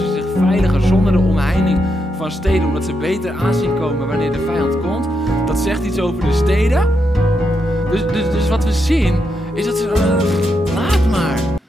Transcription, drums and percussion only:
9.95 kick soft
9.95 cross-stick medium
9.95 snare soft
9.95 shaker medium
10.19 snare soft
10.19 shaker soft
10.42 snare soft
10.42 shaker medium
10.66 kick soft
10.66 snare soft
10.66 shaker soft
10.89 kick soft
10.89 cross-stick soft
10.89 snare soft
10.89 shaker medium
11.13 snare soft
11.13 shaker soft
11.36 snare soft
11.36 shaker medium

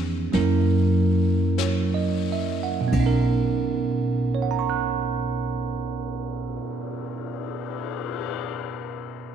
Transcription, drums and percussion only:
0.33 brush sweep soft
0.33 snare soft
1.58 brush sweep soft
1.58 snare soft
1.58 hi-hat pedal medium
2.92 kick soft
2.92 ride soft
3.89 cymbal swell soft

